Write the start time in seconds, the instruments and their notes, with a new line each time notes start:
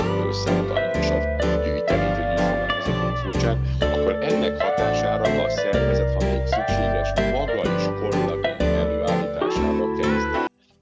0.00 upright bass G1, steel-string acoustic guitar D3 F3 B3 D4 G4, clarinet G4, electric slide guitar G4 B4
0.46 steel-string acoustic guitar D3 F3 B3 D4 G4, honky-tonk piano G3 A3 B3 F4
0.77 clarinet B4, electric slide guitar C5 E5
0.94 upright bass D2, steel-string acoustic guitar D3 F3 B3 D4 G4
1.40 steel-string acoustic guitar D3 F3 B3 D4 G4, clarinet A4, electric slide guitar B4 D5
1.88 upright bass G1, steel-string acoustic guitar D3 F3 B3 D4 G4, honky-tonk piano G3 A3 B3 F4, clarinet D5, electric slide guitar D5 F5
2.37 steel-string acoustic guitar D3 F3 B3 D4 G4, honky-tonk piano G3 A3 B3 F4
2.70 pedal steel guitar D5
2.79 clarinet C#5, electric slide guitar E5
2.85 upright bass B1, steel-string acoustic guitar D3 F3 B3 D4 G4, pedal steel guitar D5
3.33 upright bass C2, steel-string acoustic guitar D3 F3 B3 D4 G4
3.81 upright bass D2, steel-string acoustic guitar D3 A3 C4 F#4 A4, clarinet A4, electric slide guitar A4 D5
4.30 steel-string acoustic guitar D3 A3 C4 F#4 A4
4.60 clarinet D5, electric slide guitar D5 F#5
4.78 upright bass A1, steel-string acoustic guitar D3 A3 C4 F#4 A4
5.25 steel-string acoustic guitar D3 A3 C4 F#4 A4, clarinet C5, electric slide guitar C5 E5
5.57 clarinet B4, electric slide guitar B4 D5
5.73 upright bass C2, steel-string acoustic guitar C3 G3 A#3 E4 G4, clarinet A#4, electric slide guitar A#4 D5
6.20 steel-string acoustic guitar C3 G3 A#3 E4 G4
6.52 clarinet D5, electric slide guitar E5 G5
6.68 upright bass G1, steel-string acoustic guitar C3 G3 A#3 E4 G4
7.16 steel-string acoustic guitar C3 G3 A#3 E4 G4, electric slide guitar C5 E5, clarinet C5
7.48 electric slide guitar A#4 D5, clarinet A#4
7.64 upright bass G1, steel-string acoustic guitar D3 F3 B3 D4 G4, clarinet G4, electric slide guitar G4 B4
8.12 steel-string acoustic guitar D3 F3 B3 D4 G4
8.44 clarinet B4, electric slide guitar C5 E5
8.60 upright bass D2, steel-string acoustic guitar D3 F3 B3 D4 G4, clarinet A4, electric slide guitar B4 D5
9.07 steel-string acoustic guitar D3 F3 B3 D4 G4
9.40 clarinet E4, electric slide guitar F#4 A4
9.55 upright bass D2, steel-string acoustic guitar D3 A3 C4 F#4 A4
10.03 steel-string acoustic guitar D3 A3 C4 F#4 A4, pedal steel guitar B4
10.34 honky-tonk piano C4 D4 E4 F#4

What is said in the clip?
összeadott aminósav gyűjteményt, hogy így fogalmazok ilyen furcsán, akkor ennek hatására a szervezet, ha még szükséges, maga is kollagén előállításába kezd.